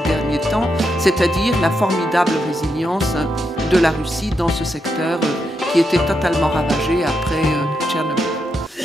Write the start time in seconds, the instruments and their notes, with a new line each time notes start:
0.05 fingered electric bass A1, clean electric guitar G3 C4 E4 G4 A4, tonewheel organ A3 C4 E4 G4, kick, closed hi-hat
0.09 clean electric guitar D5
0.42 fingered electric bass A1, clean electric guitar A4 D5, muted clean electric guitar stroke, closed hi-hat
0.62 fingered electric bass E2, clean electric guitar C4 E4 G4
0.79 clean electric guitar G4, muted clean electric guitar stroke, snare, closed hi-hat
0.84 clean electric guitar C5
0.99 muted clean electric guitar stroke
1.16 fingered electric bass E2, clean electric guitar G4, closed hi-hat
1.20 clean electric guitar C5
1.36 muted clean electric guitar stroke, kick
1.53 fingered electric bass A2, clean electric guitar G3 C4 E4 G4 C5, kick, closed hi-hat
1.73 muted clean electric guitar stroke
1.89 clean electric guitar G3 C4 E4 G4 A4, tonewheel organ B3 C4 E4 G4, closed hi-hat
2.10 muted clean electric guitar stroke
2.27 clean electric guitar G3 C4 E4 G4, snare, closed hi-hat
2.63 muted clean electric guitar stroke, kick, closed hi-hat
2.84 muted clean electric guitar stroke
3.00 fingered electric bass A1, clean electric guitar G3 C4 E4 G4, tonewheel organ B3 C4 E4 G4, kick, closed hi-hat
3.38 muted clean electric guitar stroke, closed hi-hat
3.58 fingered electric bass A1, clean electric guitar C4 E4 G4, snare
3.74 muted clean electric guitar stroke, snare, closed hi-hat
3.95 muted clean electric guitar stroke
4.11 closed hi-hat
4.32 muted clean electric guitar stroke, kick
4.48 clean electric guitar G3 C4 E4 G4, kick, closed hi-hat
4.69 muted clean electric guitar stroke
4.85 clean electric guitar G3 C4 E4 G4, tonewheel organ B3 C4 E4 G4, closed hi-hat
5.05 muted clean electric guitar stroke
5.22 clean electric guitar G3 C4 E4 G4, snare, closed hi-hat
5.59 clean electric guitar A4 D5, muted clean electric guitar stroke, open hi-hat
5.79 muted clean electric guitar stroke
5.96 fingered electric bass D2, clean electric guitar F3 C4 F4 A4 D5, tonewheel organ A3 C4 E4 F4, kick, closed hi-hat
6.33 fingered electric bass D2, clean electric guitar A4 D5, muted clean electric guitar stroke, closed hi-hat
6.52 fingered electric bass A1, clean electric guitar C4 F4 A4
6.70 clean electric guitar G4 C5, muted clean electric guitar stroke, snare, closed hi-hat
6.90 muted clean electric guitar stroke
7.07 fingered electric bass A1, clean electric guitar G4 C5, snare, closed hi-hat
7.27 muted clean electric guitar stroke, kick, snare
7.43 fingered electric bass D3, clean electric guitar F3 C4 F4 G4 A4 C5, kick, closed hi-hat
7.63 muted clean electric guitar stroke
7.80 clean electric guitar F3 C4 F4 A4 C5, tonewheel organ A3 C4 E4 F4, closed hi-hat
8.01 muted clean electric guitar stroke
8.17 clean electric guitar F3 C4 F4 A4, snare, closed hi-hat
8.54 muted clean electric guitar stroke, kick, closed hi-hat